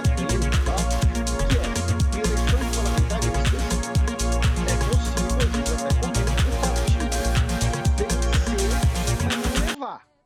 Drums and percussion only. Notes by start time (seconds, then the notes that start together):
0.05 kick, closed hi-hat, shaker
0.17 closed hi-hat, shaker
0.29 cross-stick, open hi-hat, shaker
0.42 closed hi-hat, shaker
0.53 kick, snare, clap, closed hi-hat, shaker
0.66 cross-stick, closed hi-hat, shaker
0.77 open hi-hat, shaker
0.91 snare, closed hi-hat, shaker
1.02 kick, cross-stick, closed hi-hat, shaker
1.15 closed hi-hat, shaker
1.27 open hi-hat, shaker
1.39 cross-stick, closed hi-hat, shaker
1.51 kick, snare, clap, closed hi-hat, shaker
1.63 clap, closed hi-hat, shaker
1.76 cross-stick, open hi-hat, shaker
1.88 closed hi-hat, shaker
2.00 kick, closed hi-hat, shaker
2.12 closed hi-hat, shaker
2.24 cross-stick, snare, open hi-hat, shaker
2.37 snare, closed hi-hat, shaker
2.48 kick, snare, clap, closed hi-hat, open hi-hat, shaker
2.61 cross-stick, shaker
2.73 open hi-hat, shaker
2.86 snare, closed hi-hat, shaker
2.98 kick, cross-stick, closed hi-hat, shaker
3.10 closed hi-hat, shaker
3.22 open hi-hat, shaker
3.34 cross-stick, closed hi-hat, shaker
3.46 kick, snare, clap, closed hi-hat, shaker
3.58 snare, closed hi-hat, shaker
3.70 cross-stick, open hi-hat, shaker
3.83 closed hi-hat, shaker
3.95 kick, closed hi-hat, shaker
4.08 cross-stick, closed hi-hat, shaker
4.19 open hi-hat, shaker
4.32 closed hi-hat, shaker
4.44 kick, cross-stick, snare, clap, closed hi-hat, shaker
4.56 closed hi-hat, shaker
4.68 open hi-hat, shaker
4.81 cross-stick, snare, closed hi-hat, shaker
4.93 kick, closed hi-hat, shaker
5.05 closed hi-hat, shaker
5.17 cross-stick, open hi-hat, shaker
5.30 closed hi-hat, shaker
5.40 kick, snare, clap, closed hi-hat, shaker
5.42 shaker
5.54 cross-stick, clap, closed hi-hat, shaker
5.66 open hi-hat, shaker
5.78 closed hi-hat, shaker
5.90 kick, cross-stick, closed hi-hat, shaker
6.03 closed hi-hat, shaker
6.15 snare, open hi-hat, shaker
6.27 cross-stick, snare, closed hi-hat, shaker
6.39 kick, snare, clap, closed hi-hat, open hi-hat, shaker
6.52 shaker
6.63 cross-stick, open hi-hat, shaker
6.76 snare, closed hi-hat, shaker
6.88 kick, closed hi-hat, shaker
7.00 cross-stick, closed hi-hat, shaker
7.12 snare, open hi-hat, shaker
7.25 closed hi-hat, shaker
7.36 kick, cross-stick, clap, closed hi-hat, shaker
7.49 snare, closed hi-hat, shaker
7.61 open hi-hat, shaker
7.73 cross-stick, closed hi-hat, shaker
7.85 kick, closed hi-hat, shaker
7.98 closed hi-hat, shaker
8.10 cross-stick, open hi-hat, shaker
8.22 closed hi-hat, shaker
8.34 kick, snare, clap, closed hi-hat, shaker
8.47 cross-stick, closed hi-hat, shaker
8.58 snare, open hi-hat, shaker
8.70 snare, closed hi-hat, open hi-hat, shaker
8.83 kick, cross-stick, snare, closed hi-hat, open hi-hat, shaker
8.95 snare, closed hi-hat, open hi-hat, shaker
9.07 open hi-hat, shaker
9.20 cross-stick, closed hi-hat, shaker
9.31 snare, clap, closed hi-hat, open hi-hat, shaker
9.43 snare, clap, closed hi-hat, open hi-hat, shaker
9.55 snare, clap, open hi-hat, shaker
9.69 snare, clap, closed hi-hat, open hi-hat, shaker